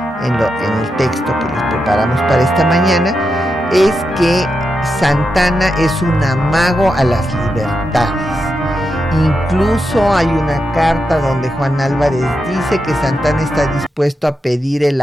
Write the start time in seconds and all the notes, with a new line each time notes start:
0.12 G#3
0.27 D#2 D#3 G3 A#4
0.59 G2 G3 A#4
0.75 G#4
0.91 F2 F3 G4
1.08 D4
1.23 D#2 D#3 D#4 C5
1.39 D2 D3
1.54 C2 C3 F4 G#5
1.69 D2 D3
1.85 D#2 D#3 G4 G5
2.00 F2 F3
2.17 G#4 F5
2.48 A#4
2.65 G4
2.81 G#4
3.13 G2 G3 G4 D#5
3.28 F2 F3
3.45 D#2 D#3
3.61 F2 F3
3.76 G2 G3
3.94 D#2 D#3
4.10 C2 C3 G#5
4.43 G5
4.60 F5
4.75 D#5
4.92 A#4
5.07 G#1 G#2 C5
5.39 D5
5.71 D#5
6.03 A1 A2 C5
6.35 C2 C3
6.51 A#1 A#2
6.68 A1 A2
6.84 D#1 D#2
7.00 F1 F2 D5
7.31 G1 G2 D#5
7.63 G#1 G#2 F5
7.93 G1 G2 D#4 D#5
8.27 F1 F2 G5
8.43 F5
8.58 G1 G2 D#5
8.74 A#4
8.90 F1 F2 F4 C5
9.23 A4 D5
9.56 C4 D#5
9.88 A#1 A#2 D4 D5
10.05 D#4
10.21 F4
10.39 D#4
10.55 D4
10.71 C4
10.88 D4
11.05 D#4
11.22 F4
11.37 D#4
11.55 D4
11.71 C4
11.87 A#1 A#2 D4
12.20 D2 D3 G4 F5
12.37 D#5
12.52 C2 C3 F4 D5
12.69 A4
12.85 A#1 A#2 D#4 A#4
13.02 D4
13.17 A1 A2 C4 C5
13.33 D4
13.49 G1 G2 D#4 D5
13.65 F4
13.81 F1 F2 D#5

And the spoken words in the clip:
en, el texto que les preparamos para esta mañana, es que Santana es un amago a las libertades. Incluso hay una carta donde Juan Álvarez dice que Santana está dispuesto a pedir el